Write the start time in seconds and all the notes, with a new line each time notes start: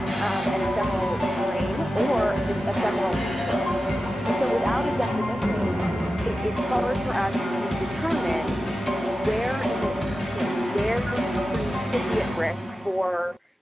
Already playing: D4 G4 B4 G5
0.05 G1 G2 D3 G3 B3 D4 F5, crash
0.25 G1 G3 B3 D4
0.34 G5
0.44 D2 D3 G3 B3 D4, snare, clap, open hi-hat
0.62 G3 B3 D4 B5, kick
0.81 G1 G2 D3 G3 D4 C6, kick, open hi-hat
0.85 B3 D4
1.00 B1 G3 B5
1.20 G1 D3 G3 B3 D4 A5, snare, clap, open hi-hat
1.38 G1 D3 B3 D4 G5
1.42 G3
1.58 G1 G2 D3 G3 B3 D4, kick, open hi-hat
1.77 G1 G3 B3 D4
1.97 G1 D3 G3 B3 D4, snare, clap, open hi-hat
2.16 G1 G3 B3 D4, kick
2.35 G1 G2 D3 G3 B3 D4, kick, open hi-hat
2.55 G1 G3
2.73 F1 D3 G3 B3 D4, snare, clap, open hi-hat
2.92 D3 G3 B3 D4
3.10 F1 F2 C3 F3 A#3 C4 F5, kick, crash
3.14 F4 A#4
3.29 F1 F3 A#3 C4
3.38 F5
3.49 C2 C3 F3 A#3 C4, snare, clap, open hi-hat
3.60 D6
3.66 C4 C6, kick
3.71 F3 A#3
3.88 F1 F2 C3 F3 A#3 C4, kick, open hi-hat
4.06 A#1 F3 A#5
4.25 F1 C3 F3 A#3 A5, snare, clap, open hi-hat
4.30 C4
4.45 F1 C3 F3 A#3 C4
4.54 G5
4.63 F1 F2 C3 F3 F5, kick, snare
4.67 A#3 C4
4.83 F1 A#3 C4 A5
4.88 F3
5.02 F1 C3 F3 A#3 A#5, clap, high tom
5.06 C4
5.21 F1 F3 A#3 C4 C6
5.41 F1 F2 C3 F3 A#3 C4, kick, mid tom
5.61 F1 F3, mid tom
5.79 A#1 C3 F3 A#3 C4, clap, floor tom
5.99 C3 F3 A#3 C4, floor tom
6.17 C2 C3 G3 C4 D#4 G4 D#5, kick, ride
6.22 D#4
6.37 G5, ride
6.56 C2 C6, snare, ride
6.75 C2 A#5, kick, ride
6.95 C2 G5, kick, ride
7.11 D#4 A5 A#5, ride
7.15 C2 C3 G3 C4
7.32 C3 G3 C4 D#4, snare, ride
7.52 A#2 F5, ride
7.70 C2 C3 G3 C4 D#4 G4 G5, kick, ride
7.91 C2, ride
8.10 C2, snare, ride
8.29 kick, ride
8.48 C2, kick, ride
8.66 C3 G3 C4 D#4, ride
8.85 C2 C3 G3 C4 D#4 C6, snare, ride
9.05 C2 G5, ride
9.23 C2 C3 G3 C4 G4 D#5, kick, ride
9.28 D#4
9.44 A#5, ride
9.59 A5, clap
9.63 C2 A#5, snare, ride
9.82 C2 C6, kick, ride
10.01 C2, kick, ride
10.19 C2 C3 G3 C4 D#4, ride
10.38 C3 G3 C4 D#4, snare, clap, ride
10.59 A#2, ride
10.77 C2 C3 G3 C4 D#4 G4, kick, ride
10.97 C2, kick, ride
11.16 C2, snare, clap, ride
11.35 D#6, kick, ride
11.54 C2, kick, ride
11.66 snare
11.73 C3 G3 C4 D#4 G5 C6, ride
11.93 C2 C3 G3 C4, snare, clap, ride
11.97 D#4
12.04 snare
12.12 C2 C3 G3 C4 D#4 C5 D#5, kick, clap, crash